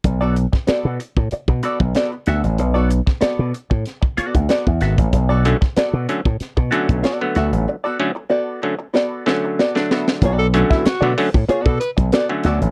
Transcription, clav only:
X:1
M:4/4
L:1/16
Q:1/4=94
K:Bm
V:1 name="Clav"
z16 | z16 | z2 [D,F,A,C] [A,C] z2 [D,F,A,C] [A,C] z2 [D,F,A,C]2 z [D,F,A,B,]3 | z2 [D,F,A,C] [A,C] z2 [D,F,A,C] [A,C] z2 [D,F,A,C]2 z [D,F,A,D]3 |
z2 [D,F,A,C]2 z [D,F,A,B,] [D,F,A,C] z6 [D,F,A,C]3 |]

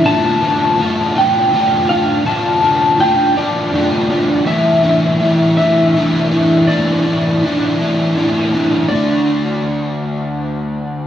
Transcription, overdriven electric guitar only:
X:1
M:6/8
L:1/8
Q:3/8=54
K:Dm
V:1 name="Overdriven electric guitar"
[D,A,DF] [A,DF] [D,A,DF] [A,DF] [D,A,DF] [A,DF] | [D,A,DF] [A,DF] [D,A,DF] [A,DF] [D,A,DF] [A,DF] | [E,A,DE] [A,DE] [E,A,DE] [A,DE] [E,A,DE] [A,DE] | [E,A,DE] [A,DE] [E,A,DE] [A,DE] [E,A,DE] [A,DE] |
[D,A,D]6 |]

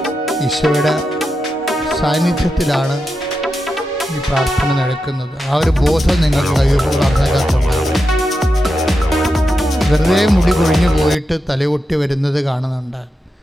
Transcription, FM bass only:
X:1
M:4/4
L:1/16
Q:"Swing 16ths" 1/4=129
K:Ebm
V:1 name="FM bass" clef=bass
G,,2 E,,3 E,,2 E,,3 G,,4 E,,2 | E,,3 z4 D,,2 z4 E,,2 E,, | G,,2 E,,3 E,,2 E,, z8 | E,, D,, D,,4 z8 z2 |
z12 z3 E,, | E,, D,, D,,4 z8 z2 |]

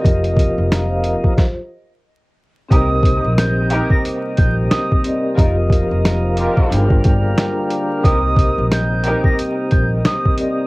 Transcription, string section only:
X:1
M:4/4
L:1/16
Q:"Swing 16ths" 1/4=90
K:Cm
V:1 name="String section"
z16 | [EGB] z4 z [EGB]2 z8 | [EFB] z4 z [FGB]3 z6 z | [EGB] z4 z [EGB]2 z8 |]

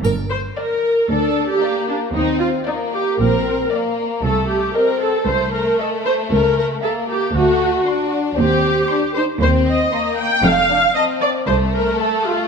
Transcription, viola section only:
X:1
M:4/4
L:1/16
Q:1/4=115
K:Gm
V:1 name="Viola section"
B2 c2 B4 A3 G3 D2 | E2 F2 E2 G2 B4 z4 | A2 G2 B2 A2 c2 B2 A2 c2 | B2 B2 A2 G2 ^F6 z2 |
[K:Cdor] G6 c2 c2 e4 g2 | f4 e2 d2 c2 B2 A2 F2 |]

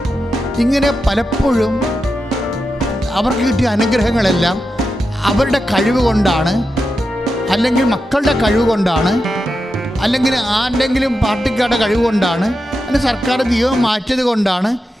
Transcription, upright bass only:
X:1
M:4/4
L:1/8
Q:"Swing" 1/4=121
K:Bb
V:1 name="Upright bass" clef=bass
F,,,2 G,,,2 F,,,2 G,,, _C,, | B,,,2 C,,2 D,,2 G,, _G,,, | F,,,2 G,,,2 _A,,,2 B,,, _D,, | C,,2 _D,,2 B,,,2 G,,,2 |
z F,,, F,,, z F,,, z3 | B,,,2 G,,,2 F,,,2 B,,, =E,, | E,,2 D,,2 G,,, A,,, D,, _D,, |]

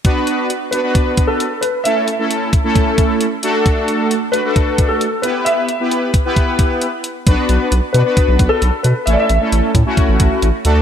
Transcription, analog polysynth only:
X:1
M:4/4
L:1/16
Q:1/4=133
K:Bm
V:1 name="Analog polysynth"
[B,DFB]4 z2 [B,DFB] [B,DFB]4- [B,DFB] z4 | [A,CEA]2 z [A,CEA]3 z [A,CEA]4- [A,CEA] z2 [A,DFA]2- | [A,DFA]4 z2 [A,DFB] [A,DFA]4- [A,DFA] z2 [B,EGB]2- | [B,EGB]2 z [B,EGB]3 z [B,EGB]4- [B,EGB] z4 |
[B,DFB]4 z2 [B,DFB] [B,DFB]4- [B,DFB] z4 | [A,CEA]2 z [A,CEA]3 z [A,CEF]4- [A,CEF] z2 [A,DFA]2 |]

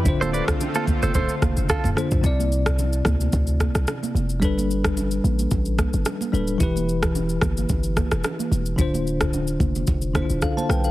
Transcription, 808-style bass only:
X:1
M:4/4
L:1/16
Q:"Swing 16ths" 1/4=110
K:Ddor
V:1 name="808-style bass" clef=bass
D,,,3 z4 F,,, D,,, z F,,, F,,, z D,,, z B,,, | C,,6 D,,2 D,,3 C,, z2 F,,,2 | G,,,6 A,,,2 A,,,3 G,,, z2 D,,,2 | E,,,6 G,,,2 G,,,3 E,,, z2 E,,,2 |
D,,,6 F,,,2 F,,,3 D,,, z2 B,,,2 |]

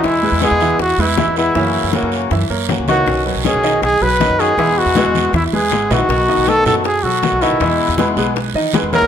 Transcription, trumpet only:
X:1
M:4/4
L:1/8
Q:1/4=158
K:E
V:1 name="Trumpet"
E2 G2 F E2 E- | E3 z4 F- | F z G2 G B2 G- | G F3 E G2 F- |
F2 A A G F2 E- | E3 z4 ^A |]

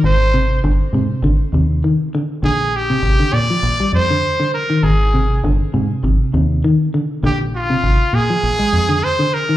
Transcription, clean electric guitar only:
X:1
M:4/4
L:1/16
Q:1/4=100
K:Bbmix
V:1 name="Clean electric guitar" clef=bass
E, z C,2 D,2 C,2 D,2 C,2 E,2 D,2 | D,2 z C,2 D,2 F,2 G,2 D,2 D,2 E,- | E, z C,2 D,2 C,2 C,2 C,2 E,2 D,2 | D,2 z C,2 z2 F,2 A,2 D,2 D,2 E, |]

